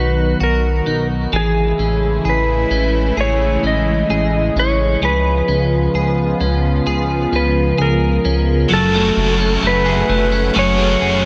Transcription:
Already playing: analog synth bass B1, analog synth pad D#3 F#3 B3 F#4, clean electric guitar F#3 D#4 F#4, electric slide guitar B4
0.40 analog synth bass B1, clean electric guitar F#4, electric slide guitar A#4
0.86 analog synth bass B1, clean electric guitar D#4
1.32 analog synth bass A1, analog synth pad C#3 E3 G#3 A3 E4, clean electric guitar E3 G#4, electric slide guitar G#4
1.78 analog synth bass A1, clean electric guitar C#4
2.25 analog synth bass A1, clean electric guitar G#4
2.29 electric slide guitar B4
2.71 analog synth bass A1, clean electric guitar C#4
3.17 analog synth bass A1, clean electric guitar G#4, electric slide guitar C#5
3.63 analog synth bass A1, clean electric guitar C#4, electric slide guitar D#5
4.10 analog synth bass A1, clean electric guitar G#4
4.56 analog synth bass A1, clean electric guitar C#4, electric slide guitar C#5
5.01 analog synth bass C#2, analog synth pad F3 B3 F4, clean electric guitar F3 G#4, electric slide guitar B4
5.48 analog synth bass C#2, clean electric guitar C#4
5.94 analog synth bass C#2, clean electric guitar G#4
6.40 analog synth bass C#2, clean electric guitar C#4
6.86 analog synth bass C#2, clean electric guitar G#4
7.32 analog synth bass C#2, clean electric guitar C#4, electric slide guitar B4
7.78 analog synth bass C#2, clean electric guitar G#4, electric slide guitar A#4
8.25 analog synth bass C#2, clean electric guitar C#4
8.68 analog synth bass F#1, overdriven electric guitar F#3 A3, clean electric guitar F#3, analog synth pad A3 F#5 G#5 C#6
8.73 overdriven electric guitar C#4 F#4, electric slide guitar A4
8.94 clean electric guitar A3
9.17 analog synth bass F#1
9.40 clean electric guitar C#4
9.62 analog synth bass F#1, clean electric guitar A3
9.67 electric slide guitar B4
9.86 clean electric guitar G#4
10.09 analog synth bass F#1, clean electric guitar A3
10.32 clean electric guitar C#4
10.54 analog synth bass F#1, clean electric guitar F#3 G#4, overdriven electric guitar A3 C#4 F#4
10.59 overdriven electric guitar G#4, electric slide guitar C#5
10.79 clean electric guitar A3
11.02 analog synth bass F#1, clean electric guitar G#4

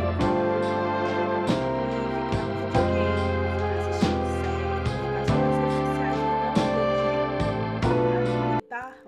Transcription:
Already playing: fingered electric bass F1, tonewheel organ F3 C4 D4 A4 E5, grand piano A3 D4 F4 F#4 G4 E5
0.18 fingered electric bass G1, grand piano G2 A3 D4 F4 G4 C5, tonewheel organ G3 B3 D4 F4 A4, kick, tambourine
0.22 horn section F4 A4 C5, ride
0.26 tonewheel organ C4
0.62 ride, tambourine
1.05 snare, ride
1.46 fingered electric bass C2, grand piano C3 A#3 C4 E4 G4 C5, tonewheel organ A#3 C4 D4 G4 C5, horn section E4 G4 A#4, snare, ride, tambourine
1.54 tonewheel organ E4
1.91 ride
2.32 fingered electric bass G1, kick, ride, tambourine
2.74 fingered electric bass F1, grand piano G3 C4 F4 C5 G5, tonewheel organ G#3 C4 F4 B4 G5, horn section G4 G#4 C5, kick, ride, tambourine
2.81 grand piano G#3
3.17 ride, tambourine
3.59 horn section G#4, ride
4.01 fingered electric bass E1, grand piano G#3 C4 F4 B4 G5, horn section C4 G4, snare, ride, tambourine
4.44 ride
4.85 fingered electric bass C2, horn section G#4, kick, ride, tambourine
5.27 fingered electric bass D2, grand piano D3 A3 C4 D4 G4 B4, tonewheel organ A3 C4 D4 G4 C5, horn section C4 G4, kick, ride, tambourine
5.36 grand piano C5
5.70 ride, tambourine
6.13 horn section A4, snare, ride
6.55 fingered electric bass C2, grand piano A3 C4 D4 G4 C5, horn section G4 A4 D5, snare, ride, tambourine
6.98 ride
7.40 fingered electric bass A1, kick, ride, tambourine
7.81 fingered electric bass B1, grand piano B2 A3 B3 D4 F4 A#4, tonewheel organ A3 B3 D4 F4 B4, horn section D4, kick, ride, tambourine
7.85 horn section F4 A4
7.90 grand piano B4
8.25 ride, tambourine

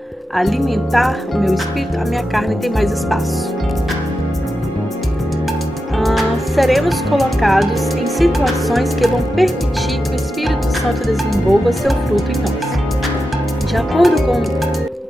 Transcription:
0.43 fingered electric bass D#2, tine electric piano C#4 F5, harp C#4, shaker
0.47 ambient pad D#3 F#3 A#3 C#4 G#4 F5, tine electric piano F#3 G#4
0.62 harp D#4, shaker
0.75 harp F4
0.90 harp F#4, shaker
1.03 harp G#4, shaker
1.19 harp F#4, shaker
1.29 fingered electric bass D#2, tine electric piano F#3 C#4 F5
1.35 tine electric piano G#4
1.48 shaker
1.60 harp F4, clap, shaker
1.77 shaker
1.88 fingered electric bass D#2, harp D#4
2.05 harp C#4, shaker
2.17 fingered electric bass A#1, harp D#4, shaker
2.34 shaker
2.46 fingered electric bass G#2, harp F4
2.62 shaker
2.72 fingered electric bass D#2, tine electric piano C#4 F5, harp C#4, kick, shaker
2.77 tine electric piano F#3 G#4
2.90 harp D#4, shaker
3.03 harp F4, high conga
3.19 harp F#4, high conga, shaker
3.32 harp G#4, shaker
3.48 harp F#4, shaker
3.58 fingered electric bass D#2, tine electric piano F#3 C#4 F5, kick
3.64 tine electric piano G#4
3.76 kick, shaker
3.90 harp F4, clap, shaker
4.06 shaker
4.18 fingered electric bass D#2, harp D#4
4.33 harp C#4, kick, shaker
4.47 fingered electric bass A#1, harp D#4, shaker
4.63 high conga, shaker
4.75 fingered electric bass G#2, harp F4
4.91 shaker
5.01 fingered electric bass D#2, ambient pad D#3 F#3 A#3 C#4 G#4 F5, tine electric piano C#4 F4, kick, closed hi-hat, shaker
5.06 tine electric piano F#4 G#4
5.19 muted conga, low conga, shaker
5.32 closed hi-hat, high conga
5.48 closed hi-hat, high conga, low woodblock, shaker
5.61 closed hi-hat, shaker
5.77 closed hi-hat, muted conga, shaker
5.88 fingered electric bass D#2, tine electric piano C#4 F4 F#4, kick
5.94 tine electric piano G#4
6.05 kick, closed hi-hat, shaker
6.18 clap, closed hi-hat, muted conga, low woodblock, shaker
6.34 shaker
6.47 fingered electric bass D#2, closed hi-hat
6.63 closed hi-hat, shaker
6.75 fingered electric bass A#1, closed hi-hat, muted conga, shaker
6.92 high conga, low conga, low woodblock, shaker
7.04 fingered electric bass G#2
7.19 closed hi-hat, muted conga, low conga, shaker
7.30 fingered electric bass D#2, tine electric piano C#4 F4, kick, closed hi-hat, shaker
7.34 tine electric piano F#4 G#4
7.49 low conga, shaker
7.61 closed hi-hat, high conga, low woodblock
7.76 closed hi-hat, muted conga, high conga, shaker
7.91 closed hi-hat, shaker
8.06 closed hi-hat, shaker
8.15 fingered electric bass D#2, tine electric piano C#4 F4, kick
8.19 tine electric piano F#4 G#4, muted conga
8.34 kick, closed hi-hat, low woodblock, shaker
8.47 clap, closed hi-hat, shaker
8.63 shaker
8.76 fingered electric bass D#2, closed hi-hat, muted conga
8.91 closed hi-hat, shaker
9.04 fingered electric bass A#1, closed hi-hat, low woodblock, shaker
9.19 kick, muted conga, high conga, low conga, shaker
9.33 fingered electric bass G#2
9.47 closed hi-hat, low conga, shaker
9.58 fingered electric bass C#2, ambient pad C#3 G#3 B3 D#4, tine electric piano B3 D#4 F4, kick, closed hi-hat, shaker
9.64 tine electric piano G#4
9.77 muted conga, low conga, low woodblock, shaker
9.89 closed hi-hat, high conga
10.05 closed hi-hat, high conga, shaker
10.18 closed hi-hat, muted conga, shaker
10.34 closed hi-hat, shaker
10.43 fingered electric bass C#2, tine electric piano B3 D#4 F4, kick, low woodblock
10.49 tine electric piano G#4
10.62 kick, closed hi-hat, shaker
10.75 clap, closed hi-hat, muted conga, shaker
10.92 shaker
11.04 fingered electric bass C#2, closed hi-hat
11.19 closed hi-hat, muted conga, low woodblock, shaker
11.33 fingered electric bass G#1, closed hi-hat, shaker
11.48 high conga, low conga, shaker
11.61 fingered electric bass F2
11.76 closed hi-hat, muted conga, low conga, shaker
11.86 fingered electric bass C#2, tine electric piano B3 D#4 F4, kick, closed hi-hat, low woodblock
11.90 tine electric piano G#4, shaker
12.06 low conga, shaker
12.18 closed hi-hat, muted conga, high conga
12.34 closed hi-hat, high conga, shaker
12.47 closed hi-hat, shaker
12.62 closed hi-hat, low woodblock, shaker
12.72 fingered electric bass C#2, tine electric piano B3 D#4, kick, muted conga
12.76 tine electric piano F4 G#4
12.91 kick, closed hi-hat, shaker
13.04 clap, closed hi-hat, shaker
13.19 muted conga, shaker
13.32 fingered electric bass C#2, closed hi-hat, low woodblock
13.48 closed hi-hat, shaker
13.61 fingered electric bass G#1, closed hi-hat, shaker
13.75 tine electric piano B3 D#4 F4 G#4, kick, muted conga, high conga, low conga, shaker
13.88 fingered electric bass F2, tine electric piano B3 D#4 F4 G#4
14.04 closed hi-hat, low conga, low woodblock, shaker
14.11 vibraphone D#5
14.15 fingered electric bass D#2, ambient pad D#3 F#3 A#3 C#4 G#4 F5, tine electric piano C#4 F4 F#4, vibraphone C#5, kick, closed hi-hat, shaker
14.21 tine electric piano G#4
14.33 muted conga, low conga, shaker
14.46 closed hi-hat, high conga
14.61 closed hi-hat, high conga, low woodblock, shaker
14.74 vibraphone A#4, closed hi-hat, shaker

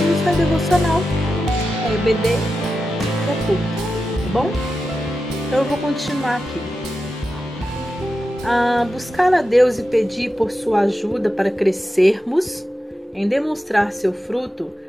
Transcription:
Already playing: fingered electric bass G2, distorted electric guitar G2 D3 G3, twelve-string acoustic guitar E3 B3 D4 G4, string machine G4 E5 B5, clean electric guitar D5
0.32 fingered electric bass G1, twelve-string acoustic guitar B3, tambourine
0.71 fingered electric bass G1, twelve-string acoustic guitar E3, open hi-hat, tambourine
1.10 fingered electric bass G1, twelve-string acoustic guitar D4
1.47 fingered electric bass A1, overdriven electric guitar A2 E3 G3 C#4 E4, distorted electric guitar A2 E3 A3, twelve-string acoustic guitar E3, string machine E5 A5, clean electric guitar F#5, kick, crash
1.86 fingered electric bass A1, twelve-string acoustic guitar A3, clean electric guitar E5, tambourine
2.24 fingered electric bass A1, twelve-string acoustic guitar G4, open hi-hat, tambourine
2.61 fingered electric bass A2, clean electric guitar D5, tambourine
3.00 distorted electric guitar A2 E3, fingered electric bass A2, twelve-string acoustic guitar E3, clean electric guitar C#5, snare, open hi-hat, tambourine
3.04 distorted electric guitar A3
3.39 fingered electric bass A1, twelve-string acoustic guitar A3, tambourine
3.76 fingered electric bass A1, twelve-string acoustic guitar E3, clean electric guitar A4, open hi-hat, tambourine
4.16 fingered electric bass C#2, twelve-string acoustic guitar C#4, clean electric guitar G4, kick, tambourine
4.52 fingered electric bass D2, distorted electric guitar D3 A3, overdriven electric guitar D3 A3, twelve-string acoustic guitar F#3, string machine F#4 D5 C6, clean electric guitar C5, kick, open hi-hat
4.57 overdriven electric guitar C4 F#4, distorted electric guitar D4
4.89 fingered electric bass D2, twelve-string acoustic guitar A3, clean electric guitar E5
4.93 tambourine
5.30 fingered electric bass D2, twelve-string acoustic guitar F#4, open hi-hat, tambourine
5.67 fingered electric bass D3, twelve-string acoustic guitar C4, clean electric guitar D5, tambourine
6.06 distorted electric guitar D3 A3 D4, fingered electric bass D3, twelve-string acoustic guitar F#3, clean electric guitar C5, snare, open hi-hat, tambourine
6.46 fingered electric bass D2, twelve-string acoustic guitar A3
6.84 fingered electric bass D2, twelve-string acoustic guitar F#3, open hi-hat, tambourine
7.23 fingered electric bass D2, twelve-string acoustic guitar C4, kick, tambourine
7.60 fingered electric bass E1, distorted electric guitar E2 B2 E3, overdriven electric guitar E3 G3 B3 E4, twelve-string acoustic guitar E3, string machine G4 E5 D6, clean electric guitar A5, kick, open hi-hat
7.98 fingered electric bass E1, twelve-string acoustic guitar B3, tambourine
8.02 clean electric guitar G5
8.38 fingered electric bass E1, twelve-string acoustic guitar G4, open hi-hat, tambourine
8.76 fingered electric bass E2, twelve-string acoustic guitar D4, tambourine
9.14 distorted electric guitar E2 B2 E3, fingered electric bass E2, twelve-string acoustic guitar E3, snare, open hi-hat, tambourine
9.19 clean electric guitar E5
9.53 fingered electric bass E1, twelve-string acoustic guitar B3, tambourine
9.91 fingered electric bass E1, twelve-string acoustic guitar E3, open hi-hat, tambourine
9.96 clean electric guitar B4
10.30 fingered electric bass A1, twelve-string acoustic guitar D4, kick, snare, tambourine
10.36 clean electric guitar A4
10.67 fingered electric bass G1, overdriven electric guitar G2 D3 G3 B3 D4, distorted electric guitar G2 D3 G3, twelve-string acoustic guitar E3, clean electric guitar F#5, string machine B5, kick, open hi-hat, tambourine
11.05 fingered electric bass G1, twelve-string acoustic guitar B3, clean electric guitar E5, tambourine
11.44 fingered electric bass G1, twelve-string acoustic guitar G4, clean electric guitar D5, open hi-hat, tambourine
11.82 fingered electric bass G2, twelve-string acoustic guitar D4, tambourine
12.20 distorted electric guitar G2 D3 G3, fingered electric bass G2, twelve-string acoustic guitar E3, clean electric guitar E5, snare, open hi-hat, tambourine
12.59 fingered electric bass G1, twelve-string acoustic guitar B3
12.96 fingered electric bass G1, twelve-string acoustic guitar E3, open hi-hat, tambourine
13.35 fingered electric bass G1, twelve-string acoustic guitar D4, tambourine

